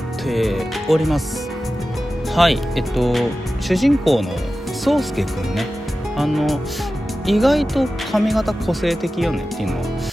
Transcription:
Already playing: upright bass E1, analog synth pad E3 G#3 F#4 A#5, hollow-body jazz guitar G#3 B3 D#4
0.00 hollow-body jazz guitar F#4 A#4
0.13 cabasa
0.28 mid tom, cabasa
0.42 hollow-body jazz guitar G#3 B3 D#4 F#4 A#4, nylon-string guitar E4, kick, cabasa
0.58 nylon-string guitar F#4, high conga, cabasa
0.73 nylon-string guitar G#4, clap, cabasa
0.89 cabasa
1.02 upright bass B1, hollow-body jazz guitar G#3 B3 D#4 F#4 A#4, nylon-string guitar A#4, kick, mid tom, cabasa
1.19 kick, cabasa
1.33 nylon-string guitar B4, high conga, cabasa
1.48 hollow-body jazz guitar G#3 B3 D#4 F#4 B4, cabasa
1.64 upright bass B1, cabasa
1.79 upright bass B1, nylon-string guitar A#4, mid tom, cabasa
1.94 hollow-body jazz guitar G#3 B3 D#4 F#4 B4, analog synth pad G#4, nylon-string guitar B4, kick, cabasa
2.10 upright bass E1, cabasa
2.25 nylon-string guitar G#4, high conga, cabasa
2.39 upright bass E1, hollow-body jazz guitar G#3 B3 D#4 F#4 A#4, cabasa
2.55 nylon-string guitar E4, mid tom, cabasa
2.71 cabasa
2.84 hollow-body jazz guitar G#3 B3 D#4 F#4 A#4, nylon-string guitar F#4, kick, low conga, cabasa
3.01 high conga, cabasa
3.16 clap, cabasa
3.31 mid tom, cabasa
3.44 upright bass B1, hollow-body jazz guitar G#3 B3 D#4 F#4 B4, kick, cabasa
3.62 cabasa
3.76 upright bass E1, high conga, cabasa
3.90 hollow-body jazz guitar G#3 B3 D#4 F#4 A#4, kick, cabasa
4.07 mid tom, cabasa
4.23 cabasa
4.31 nylon-string guitar B4
4.36 upright bass F#1, analog synth pad E3 G#3 F#4, hollow-body jazz guitar G#3 C#4 E4 F#4 A#4, nylon-string guitar A#4, kick, cabasa
4.53 cabasa
4.67 nylon-string guitar F#4, closed hi-hat, mid tom, high conga, cabasa
4.81 upright bass F#1, hollow-body jazz guitar G#3 C#4 E4 F#4 A#4, cabasa
4.98 nylon-string guitar F#4, cabasa
5.14 cabasa
5.26 hollow-body jazz guitar G#3 C#4 E4 F#4 A#4, kick, closed hi-hat, cabasa
5.37 nylon-string guitar B4
5.43 nylon-string guitar A#4, mid tom, high conga, cabasa
5.58 clap, cabasa
5.74 cabasa
5.87 upright bass E1, hollow-body jazz guitar G#3 C#4 E4 F#4 C#5, kick, closed hi-hat, cabasa
6.03 nylon-string guitar G#4, kick, cabasa
6.18 nylon-string guitar G#4, mid tom, high conga, cabasa
6.33 hollow-body jazz guitar G#3 C#4 E4 F#4 A#4, cabasa
6.49 upright bass E1, closed hi-hat, cabasa
6.64 upright bass C#2, cabasa
6.78 hollow-body jazz guitar G#3 C#4 E4 F#4 A#4, nylon-string guitar F#4, kick, cabasa
6.94 upright bass F#1, mid tom, cabasa
7.09 closed hi-hat, high conga, cabasa
7.24 upright bass F#1, hollow-body jazz guitar G#3 C#4 E4 F#4 A#4, cabasa
7.40 cabasa
7.55 cabasa
7.69 hollow-body jazz guitar G#3 C#4 E4 F#4 A#4, kick, closed hi-hat, mid tom, cabasa
7.85 high conga, cabasa
8.00 clap, cabasa
8.16 cabasa
8.29 upright bass C#2, hollow-body jazz guitar G#3 C#4 E4 F#4 C#5, kick, closed hi-hat, cabasa
8.46 mid tom, cabasa
8.60 upright bass F#1, high conga, cabasa
8.75 hollow-body jazz guitar G#3 C#4 E4 F#4 A#4, kick, cabasa
8.91 closed hi-hat, cabasa
9.07 cabasa
9.20 upright bass E1, analog synth pad E3, hollow-body jazz guitar G#3 B3 D#4 F#4 A#4, nylon-string guitar G#4, kick, mid tom, cabasa
9.37 cabasa
9.51 nylon-string guitar E4, closed hi-hat, high conga, cabasa
9.66 upright bass E1, hollow-body jazz guitar G#3 B3 D#4 F#4 A#4, cabasa
9.83 nylon-string guitar E4, cabasa
9.97 mid tom, cabasa

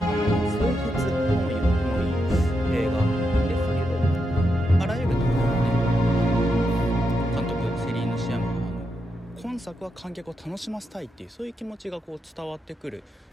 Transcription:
Already playing: trombone section G#2, french horn section G#3, pipe organ G#3 F4 G#4 F5, flute section G#4, violin section G#4
0.04 timpani F2
0.12 timpani F2
0.26 double bass section F1, cello section F2, timpani F2, viola section G#4 F5, taiko low-mid
0.34 timpani F2
0.42 timpani F2
0.49 timpani F2
0.56 timpani F2, trombone section C#3, french horn section C#4, flute section C#5
0.60 double bass section F1, cello section F2, timpani F2, viola section G#4 F5, violin section C#5, taiko
0.72 timpani F2
0.79 timpani F2
0.87 timpani F2
0.92 double bass section F1, cello section F2, timpani F2, trombone section C3, french horn section C4, viola section G#4 F5, flute section C5, violin section C5
1.01 timpani F2
1.09 timpani F2
1.24 timpani F2
1.28 double bass section F1, cello section F2, viola section G#4 F5, taiko low-mid
1.39 timpani F2
1.47 timpani F2
1.54 timpani F2
1.59 double bass section F1, timpani F2, trombone section C3, french horn section C4, viola section G#4 F5, violin section C5
1.63 cello section F2, flute section C5, taiko
1.70 timpani F2
1.77 timpani F2
1.85 timpani F2
1.92 timpani F2, cello section F2, viola section G#4 F5
1.97 double bass section F1, timpani F2
2.07 timpani F2
2.12 timpani F2, trombone section A#2, french horn section A#3, violin section A#4, flute section A#4
2.23 timpani F2
2.27 double bass section F1, cello section F2, timpani F2, trombone section C3, french horn section C4, viola section G#4 F5, flute section C5, violin section C5, taiko
2.38 timpani F2
2.45 timpani F2
2.54 timpani F2
2.61 double bass section F1, timpani F2, cello section F2, viola section G#4 F5
2.70 timpani F2
2.77 timpani F2
2.85 timpani F2
2.92 timpani F2
2.98 double bass section F1, cello section F2, timpani F2, viola section G#4 F5, taiko low-mid
3.08 timpani F2
3.15 timpani F2
3.23 timpani F2
3.31 double bass section F1, timpani F2, cello section F2, viola section G#4 F5, taiko
3.38 timpani F2
3.46 timpani F2
3.54 timpani F2
3.61 timpani F2
3.67 double bass section F1, cello section F2, timpani F2, viola section G#4 F5
3.76 timpani F2
3.85 timpani F2
3.91 timpani F2
3.99 double bass section F1, timpani F2, cello section F2, viola section G#4 F5
4.03 timpani F2, taiko mid
4.14 timpani F2
4.22 timpani F2
4.30 timpani F2
4.36 double bass section F1, cello section F2, timpani F2, viola section G#4 F5, taiko low-mid
4.44 timpani F2
4.52 timpani F2
4.60 timpani F2
4.68 double bass section F1, timpani F2, cello section F2, viola section G#4 F5, taiko low
4.75 timpani F2
4.83 timpani F2
4.92 timpani F2
5.03 double bass section A#1, cello section A#2, timpani A#2, trombone section A#3, viola section C#4 F4, pipe organ C#4 F4 A#4 F5, violin section F4 A#4, french horn section A#4, flute section A#5, tam-tam, impact
5.13 timpani A#2
5.19 timpani A#2
5.26 timpani A#2
5.33 timpani A#2
5.40 timpani A#2
5.47 timpani A#2
5.54 timpani A#2
5.61 timpani A#2
5.67 timpani A#2
5.74 timpani A#2
5.80 timpani A#2
5.87 timpani A#2
5.94 timpani A#2
6.01 timpani A#2
6.07 timpani A#2
6.14 timpani A#2
6.20 timpani A#2
6.26 timpani A#2
6.33 timpani A#2
6.40 timpani A#2
6.47 timpani A#2
6.53 timpani A#2
6.67 timpani A#2
6.74 timpani A#2
6.81 timpani A#2
6.88 timpani A#2
6.95 timpani A#2
7.01 timpani A#2
7.08 timpani A#2
7.15 timpani A#2
7.28 timpani A#2
7.35 timpani A#2
7.42 timpani A#2
7.49 timpani A#2
7.55 timpani A#2
7.62 timpani A#2
7.69 timpani A#2
7.75 timpani A#2
7.82 timpani A#2
7.88 timpani A#2
7.95 timpani A#2
8.02 timpani A#2
8.09 timpani A#2
8.15 timpani A#2
8.21 timpani A#2
8.29 timpani A#2
8.36 timpani A#2
8.43 timpani A#2
8.49 timpani A#2
8.57 timpani A#2
8.64 timpani A#2
8.71 timpani A#2

